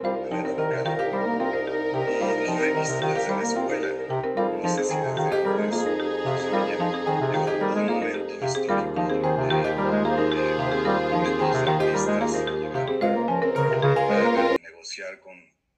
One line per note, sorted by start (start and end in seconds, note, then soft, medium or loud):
0.04 4.22 C2 medium
0.04 0.14 G3 medium
0.04 4.19 D#4 medium
0.04 0.22 F4 medium
0.04 4.19 A#4 medium
0.04 0.25 A#4 soft
0.04 0.22 C5 medium
0.31 0.42 F3 medium
0.31 0.49 D#4 medium
0.31 0.52 A#4 soft
0.31 0.49 G5 medium
0.44 0.62 C4 medium
0.44 0.63 A#4 medium
0.58 0.69 D#3 medium
0.58 0.76 A#4 medium
0.58 0.81 A#4 medium
0.58 0.76 D#5 medium
0.72 0.82 C3 medium
0.85 0.95 D#3 medium
0.85 1.03 F4 medium
0.85 1.03 G4 medium
0.85 1.08 A#4 medium
0.99 1.17 G4 loud
0.99 1.17 F5 medium
1.12 1.23 G3 medium
1.12 1.30 C5 medium
1.17 1.36 A#4 medium
1.26 1.36 A#3 medium
1.39 1.50 C4 medium
1.39 1.57 F4 medium
1.39 1.57 A#4 medium
1.44 1.64 A#4 medium
1.53 1.71 D#4 medium
1.53 1.71 C5 medium
1.67 1.84 G4 medium
1.72 1.92 A#4 medium
1.94 2.04 C3 medium
1.94 2.11 G4 medium
1.94 2.11 G5 medium
2.00 2.20 A#4 medium
2.07 2.25 C4 medium
2.07 2.25 A#4 medium
2.20 2.31 G3 medium
2.20 2.38 F4 medium
2.20 2.38 C5 medium
2.28 2.48 A#4 medium
2.48 2.58 F3 medium
2.48 2.65 D#4 medium
2.48 2.65 G5 medium
2.56 2.75 A#4 medium
2.61 2.79 C4 medium
2.61 2.79 A#4 medium
2.74 2.85 D#3 medium
2.74 2.92 A#4 medium
2.74 2.93 D#5 medium
2.84 3.03 A#4 medium
2.88 2.98 C3 medium
3.02 3.12 D#3 medium
3.02 3.19 F4 medium
3.02 3.19 G4 medium
3.12 3.33 G4 medium
3.12 3.31 A#4 medium
3.12 3.33 F5 medium
3.29 3.39 G3 medium
3.29 3.46 C5 medium
3.40 3.53 A#3 medium
3.40 3.59 A#4 medium
3.56 3.66 C4 medium
3.56 3.73 F4 medium
3.56 3.74 A#4 medium
3.68 3.87 D#4 medium
3.68 3.87 A#4 soft
3.68 3.87 C5 medium
3.83 4.00 G4 medium
3.96 4.15 A#4 soft
4.09 4.20 C3 medium
4.09 4.27 G4 medium
4.09 4.28 G5 medium
4.23 4.41 C4 medium
4.23 4.36 A#4 medium
4.37 8.55 F2 medium
4.37 4.47 G3 medium
4.37 8.52 D#4 medium
4.37 4.54 F4 medium
4.37 8.52 G#4 medium
4.37 4.57 G#4 soft
4.37 4.55 A#4 medium
4.64 4.74 F3 medium
4.64 4.81 D#4 medium
4.64 4.84 G#4 soft
4.64 4.82 F5 medium
4.77 4.95 C4 medium
4.77 4.95 G#4 medium
4.91 5.01 D#3 medium
4.91 5.09 G#4 medium
4.91 5.12 G#4 medium
4.91 5.09 C5 medium
5.05 5.15 C3 medium
5.17 5.28 D#3 medium
5.17 5.36 F4 medium
5.17 5.35 G4 medium
5.17 5.40 G#4 medium
5.32 5.49 G4 loud
5.32 5.49 D#5 medium
5.45 5.55 G3 medium
5.45 5.68 G#4 medium
5.45 5.63 A#4 medium
5.58 5.68 G#3 medium
5.71 5.82 A#3 medium
5.71 5.90 F4 medium
5.71 5.90 G#4 medium
5.77 5.96 G#4 medium
5.85 6.03 D#4 medium
5.85 6.03 A#4 medium
6.00 6.17 G4 medium
6.05 6.24 G#4 medium
6.26 6.36 C3 medium
6.26 6.44 G4 medium
6.26 6.44 F5 medium
6.33 6.52 G#4 medium
6.40 6.57 C4 medium
6.40 6.57 G#4 medium
6.53 6.63 G3 medium
6.53 6.71 F4 medium
6.53 6.71 A#4 loud
6.61 6.80 G#4 medium
6.80 6.90 F3 medium
6.80 6.98 D#4 medium
6.80 6.98 F5 medium
6.88 7.08 G#4 medium
6.93 7.11 C4 medium
6.93 7.11 G#4 medium
7.07 7.17 D#3 medium
7.07 7.25 G#4 medium
7.07 7.25 C5 medium
7.16 7.36 G#4 medium
7.21 7.31 C3 medium
7.33 7.44 D#3 medium
7.33 7.51 F4 medium
7.33 7.52 G4 medium
7.44 7.65 G4 loud
7.44 7.64 G#4 medium
7.44 7.65 D#5 medium
7.61 7.71 G3 medium
7.61 7.79 A#4 medium
7.72 7.85 G#3 medium
7.72 7.92 G#4 medium
7.88 7.99 A#3 medium
7.88 8.06 F4 medium
7.88 8.06 G#4 medium
8.01 8.19 D#4 medium
8.01 8.20 G#4 medium
8.01 8.19 A#4 medium
8.14 8.33 G4 medium
8.28 8.48 G#4 soft
8.42 8.53 C3 medium
8.42 8.60 G4 medium
8.42 8.60 F5 medium
8.55 8.73 C4 medium
8.55 8.73 G#4 medium
8.69 12.87 D#2 medium
8.69 8.80 G3 medium
8.69 8.87 F4 loud
8.69 12.84 F4 medium
8.69 12.84 G#4 medium
8.69 8.87 A#4 loud
8.69 8.89 C5 soft
8.96 9.07 F3 medium
8.96 9.14 D#4 medium
8.96 9.17 C5 medium
8.96 9.14 F5 medium
9.10 9.27 C4 medium
9.10 9.27 G#4 medium
9.23 9.34 D#3 medium
9.23 9.41 G#4 medium
9.23 9.41 C5 medium
9.23 9.45 C5 medium
9.37 9.47 C3 medium
9.50 9.61 D#3 medium
9.50 9.68 F4 medium
9.50 9.68 G4 loud
9.50 9.73 C5 medium
9.64 9.82 G4 loud
9.64 9.82 D#5 medium
9.78 9.88 G3 medium
9.78 9.95 A#4 medium
9.82 10.01 C5 medium
9.91 10.01 G#3 medium
10.05 10.15 A#3 medium
10.05 10.22 F4 medium
10.05 10.22 G#4 medium
10.09 10.29 C5 medium
10.18 10.36 D#4 medium
10.18 10.35 A#4 medium
10.32 10.49 G4 loud
10.37 10.57 C5 medium
10.59 10.69 C3 medium
10.59 10.76 G4 medium
10.59 10.76 F5 medium
10.66 10.85 C5 medium
10.72 10.90 C4 medium
10.72 10.89 G#4 medium
10.85 10.96 G3 medium
10.85 11.03 F4 medium
10.85 11.03 A#4 loud
10.94 11.13 C5 medium
11.12 11.23 F3 medium
11.12 11.30 D#4 medium
11.12 11.30 F5 medium
11.22 11.41 C5 medium
11.26 11.44 C4 medium
11.26 11.44 G#4 medium
11.40 11.50 D#3 medium
11.40 11.57 G#4 medium
11.40 11.57 C5 medium
11.49 11.68 C5 medium
11.54 11.64 C3 medium
11.66 11.77 D#3 medium
11.66 11.84 F4 medium
11.66 11.84 G4 loud
11.78 11.98 G4 loud
11.78 11.97 C5 medium
11.78 11.98 D#5 medium
11.94 12.04 G3 medium
11.94 12.11 A#4 medium
12.05 12.17 G#3 medium
12.05 12.24 C5 medium
12.21 12.31 A#3 medium
12.21 12.38 F4 medium
12.21 12.38 G#4 medium
12.33 12.52 D#4 medium
12.33 12.52 A#4 medium
12.33 12.52 C5 medium
12.47 12.65 G4 medium
12.61 12.80 C5 soft
12.74 12.85 C3 medium
12.74 12.92 G4 medium
12.74 12.92 F5 medium
12.88 13.06 C4 medium
12.88 13.06 G#4 loud
13.01 14.56 C#2 medium
13.01 13.12 G#3 medium
13.01 13.19 F4 loud
13.01 14.56 F4 medium
13.01 14.56 A#4 medium
13.01 13.22 A#4 soft
13.01 13.19 C5 loud
13.16 13.26 A#3 medium
13.28 13.39 F3 medium
13.28 13.46 C#4 medium
13.28 13.50 A#4 medium
13.28 13.46 G#5 medium
13.42 13.60 C4 medium
13.42 13.60 A#4 loud
13.55 13.67 C#3 medium
13.55 13.73 A#4 loud
13.55 13.77 A#4 medium
13.55 13.73 C#5 medium
13.70 13.80 C3 medium
13.82 13.93 C#3 medium
13.82 14.00 F4 medium
13.82 14.00 G#4 loud
13.82 14.05 A#4 medium
13.96 14.14 G#4 loud
13.96 14.14 F5 medium
14.10 14.20 G#3 medium
14.10 14.27 C5 medium
14.14 14.33 A#4 medium
14.23 14.34 A#3 medium
14.37 14.47 C4 medium
14.37 14.55 F4 loud
14.37 14.54 A#4 medium
14.41 14.56 A#4 medium
14.50 14.56 C#4 medium
14.50 14.56 C5 medium